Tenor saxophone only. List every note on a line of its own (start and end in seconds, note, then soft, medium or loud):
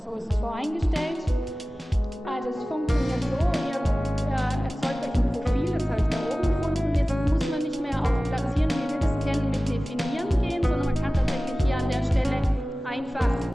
2.89 3.18 A#3 loud
3.22 4.79 C#4 medium
5.45 5.75 B3 loud
5.79 6.72 D#4 medium
6.75 7.05 E4 medium
7.09 7.38 C#4 medium
8.04 8.34 A#3 loud
8.38 9.95 C#4 medium
10.64 10.93 B3 loud
10.96 11.88 D#4 medium
11.91 12.20 E4 medium
12.24 12.53 C#4 medium
13.19 13.49 A#3 loud